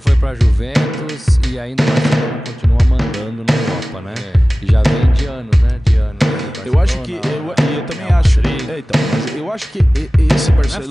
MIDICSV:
0, 0, Header, 1, 2, 480
1, 0, Start_track
1, 0, Tempo, 681818
1, 49, Time_signature, 4, 2, 24, 8
1, 7640, End_track
2, 0, Start_track
2, 0, Title_t, "Drums"
2, 49, Note_on_c, 9, 36, 99
2, 49, Note_on_c, 9, 42, 79
2, 119, Note_off_c, 9, 42, 0
2, 120, Note_off_c, 9, 36, 0
2, 287, Note_on_c, 9, 42, 67
2, 289, Note_on_c, 9, 36, 91
2, 357, Note_off_c, 9, 42, 0
2, 359, Note_off_c, 9, 36, 0
2, 528, Note_on_c, 9, 42, 85
2, 535, Note_on_c, 9, 38, 111
2, 599, Note_off_c, 9, 42, 0
2, 605, Note_off_c, 9, 38, 0
2, 659, Note_on_c, 9, 42, 39
2, 729, Note_off_c, 9, 42, 0
2, 769, Note_on_c, 9, 42, 64
2, 839, Note_off_c, 9, 42, 0
2, 900, Note_on_c, 9, 36, 89
2, 970, Note_off_c, 9, 36, 0
2, 1010, Note_on_c, 9, 42, 82
2, 1080, Note_off_c, 9, 42, 0
2, 1252, Note_on_c, 9, 46, 58
2, 1258, Note_on_c, 9, 38, 74
2, 1315, Note_off_c, 9, 46, 0
2, 1315, Note_on_c, 9, 46, 56
2, 1322, Note_off_c, 9, 38, 0
2, 1322, Note_on_c, 9, 38, 76
2, 1381, Note_off_c, 9, 46, 0
2, 1381, Note_on_c, 9, 46, 56
2, 1387, Note_off_c, 9, 38, 0
2, 1387, Note_on_c, 9, 38, 87
2, 1437, Note_off_c, 9, 46, 0
2, 1437, Note_on_c, 9, 46, 59
2, 1443, Note_off_c, 9, 38, 0
2, 1443, Note_on_c, 9, 38, 77
2, 1489, Note_on_c, 9, 42, 86
2, 1495, Note_off_c, 9, 38, 0
2, 1495, Note_on_c, 9, 38, 108
2, 1507, Note_off_c, 9, 46, 0
2, 1559, Note_off_c, 9, 42, 0
2, 1566, Note_off_c, 9, 38, 0
2, 1730, Note_on_c, 9, 42, 64
2, 1800, Note_off_c, 9, 42, 0
2, 1860, Note_on_c, 9, 36, 83
2, 1930, Note_off_c, 9, 36, 0
2, 1969, Note_on_c, 9, 36, 102
2, 1969, Note_on_c, 9, 42, 78
2, 2039, Note_off_c, 9, 36, 0
2, 2040, Note_off_c, 9, 42, 0
2, 2107, Note_on_c, 9, 38, 51
2, 2178, Note_off_c, 9, 38, 0
2, 2210, Note_on_c, 9, 42, 63
2, 2280, Note_off_c, 9, 42, 0
2, 2448, Note_on_c, 9, 46, 80
2, 2455, Note_on_c, 9, 38, 113
2, 2519, Note_off_c, 9, 46, 0
2, 2525, Note_off_c, 9, 38, 0
2, 2587, Note_on_c, 9, 38, 51
2, 2658, Note_off_c, 9, 38, 0
2, 2690, Note_on_c, 9, 42, 68
2, 2761, Note_off_c, 9, 42, 0
2, 2931, Note_on_c, 9, 42, 82
2, 3001, Note_off_c, 9, 42, 0
2, 3060, Note_on_c, 9, 36, 85
2, 3131, Note_off_c, 9, 36, 0
2, 3170, Note_on_c, 9, 42, 62
2, 3240, Note_off_c, 9, 42, 0
2, 3301, Note_on_c, 9, 36, 87
2, 3371, Note_off_c, 9, 36, 0
2, 3412, Note_on_c, 9, 42, 84
2, 3418, Note_on_c, 9, 38, 111
2, 3482, Note_off_c, 9, 42, 0
2, 3489, Note_off_c, 9, 38, 0
2, 3541, Note_on_c, 9, 36, 94
2, 3611, Note_off_c, 9, 36, 0
2, 3653, Note_on_c, 9, 42, 70
2, 3723, Note_off_c, 9, 42, 0
2, 3890, Note_on_c, 9, 36, 106
2, 3891, Note_on_c, 9, 42, 85
2, 3960, Note_off_c, 9, 36, 0
2, 3961, Note_off_c, 9, 42, 0
2, 4130, Note_on_c, 9, 36, 92
2, 4130, Note_on_c, 9, 42, 65
2, 4200, Note_off_c, 9, 36, 0
2, 4200, Note_off_c, 9, 42, 0
2, 4369, Note_on_c, 9, 42, 88
2, 4375, Note_on_c, 9, 38, 118
2, 4439, Note_off_c, 9, 42, 0
2, 4445, Note_off_c, 9, 38, 0
2, 4500, Note_on_c, 9, 42, 41
2, 4571, Note_off_c, 9, 42, 0
2, 4609, Note_on_c, 9, 42, 64
2, 4679, Note_off_c, 9, 42, 0
2, 4740, Note_on_c, 9, 36, 85
2, 4810, Note_off_c, 9, 36, 0
2, 4849, Note_on_c, 9, 42, 86
2, 4919, Note_off_c, 9, 42, 0
2, 5091, Note_on_c, 9, 42, 61
2, 5097, Note_on_c, 9, 38, 36
2, 5161, Note_off_c, 9, 42, 0
2, 5167, Note_off_c, 9, 38, 0
2, 5331, Note_on_c, 9, 42, 81
2, 5338, Note_on_c, 9, 38, 115
2, 5402, Note_off_c, 9, 42, 0
2, 5408, Note_off_c, 9, 38, 0
2, 5570, Note_on_c, 9, 42, 66
2, 5641, Note_off_c, 9, 42, 0
2, 5700, Note_on_c, 9, 36, 81
2, 5770, Note_off_c, 9, 36, 0
2, 5809, Note_on_c, 9, 36, 103
2, 5809, Note_on_c, 9, 42, 78
2, 5880, Note_off_c, 9, 36, 0
2, 5880, Note_off_c, 9, 42, 0
2, 5946, Note_on_c, 9, 38, 50
2, 6016, Note_off_c, 9, 38, 0
2, 6049, Note_on_c, 9, 42, 69
2, 6120, Note_off_c, 9, 42, 0
2, 6288, Note_on_c, 9, 46, 80
2, 6294, Note_on_c, 9, 38, 111
2, 6358, Note_off_c, 9, 46, 0
2, 6365, Note_off_c, 9, 38, 0
2, 6425, Note_on_c, 9, 38, 50
2, 6496, Note_off_c, 9, 38, 0
2, 6528, Note_on_c, 9, 42, 69
2, 6599, Note_off_c, 9, 42, 0
2, 6769, Note_on_c, 9, 42, 84
2, 6840, Note_off_c, 9, 42, 0
2, 6900, Note_on_c, 9, 36, 87
2, 6970, Note_off_c, 9, 36, 0
2, 7009, Note_on_c, 9, 42, 59
2, 7080, Note_off_c, 9, 42, 0
2, 7140, Note_on_c, 9, 36, 88
2, 7210, Note_off_c, 9, 36, 0
2, 7249, Note_on_c, 9, 42, 89
2, 7255, Note_on_c, 9, 38, 115
2, 7319, Note_off_c, 9, 42, 0
2, 7326, Note_off_c, 9, 38, 0
2, 7381, Note_on_c, 9, 36, 97
2, 7451, Note_off_c, 9, 36, 0
2, 7488, Note_on_c, 9, 42, 65
2, 7558, Note_off_c, 9, 42, 0
2, 7640, End_track
0, 0, End_of_file